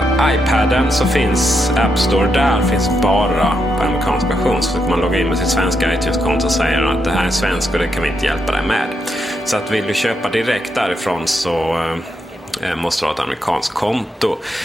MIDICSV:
0, 0, Header, 1, 4, 480
1, 0, Start_track
1, 0, Key_signature, 1, "major"
1, 0, Tempo, 530973
1, 692, Time_signature, 4, 2, 24, 8
1, 12565, End_track
2, 0, Start_track
2, 0, Title_t, "String quartet"
2, 0, Program_c, 0, 48
2, 0, Note_on_c, 0, 64, 70
2, 0, Note_on_c, 0, 72, 65
2, 0, Note_on_c, 0, 74, 62
2, 0, Note_on_c, 0, 79, 79
2, 671, Note_off_c, 0, 64, 0
2, 672, Note_off_c, 0, 72, 0
2, 672, Note_off_c, 0, 74, 0
2, 672, Note_off_c, 0, 79, 0
2, 690, Note_on_c, 0, 69, 65
2, 690, Note_on_c, 0, 78, 74
2, 692, Note_on_c, 0, 62, 74
2, 692, Note_on_c, 0, 71, 63
2, 2592, Note_off_c, 0, 69, 0
2, 2593, Note_off_c, 0, 62, 0
2, 2614, Note_on_c, 0, 62, 71
2, 4495, Note_off_c, 0, 78, 0
2, 4514, Note_off_c, 0, 62, 0
2, 4536, Note_on_c, 0, 76, 74
2, 4537, Note_on_c, 0, 69, 61
2, 6416, Note_off_c, 0, 71, 0
2, 6435, Note_off_c, 0, 69, 0
2, 6435, Note_off_c, 0, 76, 0
2, 6453, Note_on_c, 0, 74, 68
2, 6454, Note_on_c, 0, 62, 53
2, 6454, Note_on_c, 0, 66, 56
2, 6455, Note_on_c, 0, 67, 57
2, 6456, Note_on_c, 0, 59, 63
2, 10597, Note_off_c, 0, 74, 0
2, 10598, Note_off_c, 0, 62, 0
2, 10599, Note_off_c, 0, 66, 0
2, 10600, Note_off_c, 0, 59, 0
2, 10600, Note_off_c, 0, 67, 0
2, 12565, End_track
3, 0, Start_track
3, 0, Title_t, "Felt piano"
3, 0, Program_c, 1, 0
3, 0, Control_c, 1, 64, 127
3, 0, Note_on_c, 1, 52, 67
3, 0, Note_on_c, 1, 60, 66
3, 0, Note_on_c, 1, 62, 69
3, 0, Note_on_c, 1, 64, 68
3, 95, Note_off_c, 1, 62, 0
3, 95, Note_on_c, 1, 62, 75
3, 207, Note_off_c, 1, 62, 0
3, 215, Note_off_c, 1, 52, 0
3, 215, Note_on_c, 1, 52, 74
3, 327, Note_off_c, 1, 52, 0
3, 337, Note_off_c, 1, 64, 0
3, 337, Note_on_c, 1, 64, 72
3, 449, Note_off_c, 1, 64, 0
3, 457, Note_off_c, 1, 60, 0
3, 457, Note_on_c, 1, 60, 74
3, 568, Note_off_c, 1, 60, 0
3, 576, Note_on_c, 1, 62, 64
3, 688, Note_off_c, 1, 62, 0
3, 695, Note_on_c, 1, 59, 69
3, 705, Control_c, 1, 64, 0
3, 762, Note_off_c, 1, 59, 0
3, 817, Note_on_c, 1, 62, 72
3, 881, Control_c, 1, 64, 127
3, 928, Note_off_c, 1, 62, 0
3, 936, Note_on_c, 1, 54, 66
3, 1048, Note_off_c, 1, 54, 0
3, 1057, Note_on_c, 1, 66, 65
3, 1169, Note_off_c, 1, 66, 0
3, 1175, Note_on_c, 1, 59, 78
3, 1288, Note_off_c, 1, 59, 0
3, 1297, Note_on_c, 1, 62, 63
3, 1409, Note_off_c, 1, 62, 0
3, 1415, Note_on_c, 1, 59, 72
3, 1482, Note_off_c, 1, 59, 0
3, 1536, Note_on_c, 1, 62, 68
3, 1648, Note_off_c, 1, 62, 0
3, 1656, Note_on_c, 1, 54, 72
3, 1768, Note_off_c, 1, 54, 0
3, 1774, Note_on_c, 1, 66, 68
3, 1887, Note_off_c, 1, 66, 0
3, 1895, Note_on_c, 1, 59, 61
3, 2007, Note_off_c, 1, 59, 0
3, 2015, Note_on_c, 1, 62, 64
3, 2128, Note_off_c, 1, 62, 0
3, 2136, Note_on_c, 1, 59, 72
3, 2202, Note_off_c, 1, 59, 0
3, 2257, Note_on_c, 1, 62, 65
3, 2368, Note_off_c, 1, 62, 0
3, 2377, Note_on_c, 1, 54, 67
3, 2488, Note_off_c, 1, 54, 0
3, 2498, Note_on_c, 1, 66, 60
3, 2609, Note_off_c, 1, 66, 0
3, 2613, Note_on_c, 1, 59, 72
3, 2625, Control_c, 1, 64, 0
3, 2726, Note_off_c, 1, 59, 0
3, 2738, Note_on_c, 1, 62, 68
3, 2762, Control_c, 1, 64, 127
3, 2849, Note_off_c, 1, 62, 0
3, 2856, Note_on_c, 1, 59, 64
3, 2923, Note_off_c, 1, 59, 0
3, 2976, Note_on_c, 1, 62, 63
3, 3088, Note_off_c, 1, 62, 0
3, 3095, Note_on_c, 1, 54, 78
3, 3207, Note_off_c, 1, 54, 0
3, 3217, Note_on_c, 1, 66, 63
3, 3328, Note_off_c, 1, 66, 0
3, 3337, Note_on_c, 1, 59, 67
3, 3449, Note_off_c, 1, 59, 0
3, 3457, Note_on_c, 1, 62, 65
3, 3569, Note_off_c, 1, 62, 0
3, 3577, Note_on_c, 1, 59, 74
3, 3643, Note_off_c, 1, 59, 0
3, 3697, Note_on_c, 1, 62, 68
3, 3808, Note_off_c, 1, 62, 0
3, 3813, Note_on_c, 1, 54, 63
3, 3926, Note_off_c, 1, 54, 0
3, 3932, Note_on_c, 1, 66, 69
3, 4046, Note_off_c, 1, 66, 0
3, 4053, Note_on_c, 1, 59, 68
3, 4166, Note_off_c, 1, 59, 0
3, 4174, Note_on_c, 1, 62, 67
3, 4287, Note_off_c, 1, 62, 0
3, 4294, Note_on_c, 1, 59, 65
3, 4361, Note_off_c, 1, 59, 0
3, 4412, Note_on_c, 1, 62, 62
3, 4526, Note_off_c, 1, 62, 0
3, 4537, Note_on_c, 1, 52, 64
3, 4542, Control_c, 1, 64, 0
3, 4648, Note_off_c, 1, 52, 0
3, 4656, Note_on_c, 1, 64, 65
3, 4713, Control_c, 1, 64, 127
3, 4768, Note_off_c, 1, 64, 0
3, 4777, Note_on_c, 1, 59, 64
3, 4888, Note_off_c, 1, 59, 0
3, 4897, Note_on_c, 1, 60, 54
3, 5009, Note_off_c, 1, 60, 0
3, 5019, Note_on_c, 1, 59, 71
3, 5084, Note_off_c, 1, 59, 0
3, 5136, Note_on_c, 1, 60, 60
3, 5248, Note_off_c, 1, 60, 0
3, 5255, Note_on_c, 1, 52, 64
3, 5367, Note_off_c, 1, 52, 0
3, 5378, Note_on_c, 1, 64, 58
3, 5489, Note_off_c, 1, 64, 0
3, 5500, Note_on_c, 1, 59, 68
3, 5610, Note_off_c, 1, 59, 0
3, 5617, Note_on_c, 1, 60, 61
3, 5728, Note_off_c, 1, 60, 0
3, 5738, Note_on_c, 1, 59, 61
3, 5803, Note_off_c, 1, 59, 0
3, 5857, Note_on_c, 1, 60, 64
3, 5968, Note_off_c, 1, 60, 0
3, 5976, Note_on_c, 1, 52, 65
3, 6088, Note_off_c, 1, 52, 0
3, 6092, Note_on_c, 1, 64, 62
3, 6206, Note_off_c, 1, 64, 0
3, 6214, Note_on_c, 1, 59, 59
3, 6327, Note_off_c, 1, 59, 0
3, 6331, Note_on_c, 1, 60, 58
3, 6446, Note_off_c, 1, 60, 0
3, 6451, Note_on_c, 1, 54, 68
3, 6463, Control_c, 1, 64, 0
3, 6622, Control_c, 1, 64, 127
3, 6675, Note_off_c, 1, 54, 0
3, 12562, Control_c, 1, 64, 0
3, 12565, End_track
4, 0, Start_track
4, 0, Title_t, "Sub bass"
4, 0, Program_c, 2, 38
4, 0, Note_on_c, 2, 36, 87
4, 668, Note_off_c, 2, 36, 0
4, 690, Note_on_c, 2, 35, 89
4, 2587, Note_off_c, 2, 35, 0
4, 2613, Note_on_c, 2, 31, 77
4, 4509, Note_off_c, 2, 31, 0
4, 4534, Note_on_c, 2, 33, 77
4, 6429, Note_off_c, 2, 33, 0
4, 6451, Note_on_c, 2, 31, 83
4, 7855, Note_off_c, 2, 31, 0
4, 12565, End_track
0, 0, End_of_file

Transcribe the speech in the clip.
iPaden så finns App Store. Där finns bara på amerikansk version. Så försöker man logga in med sitt svenska iTunes-konto och säger att det här är svensk och det kan vi inte hjälpa dig med. Så att vill du köpa direkt därifrån så eh, måste du ha ett amerikanskt konto.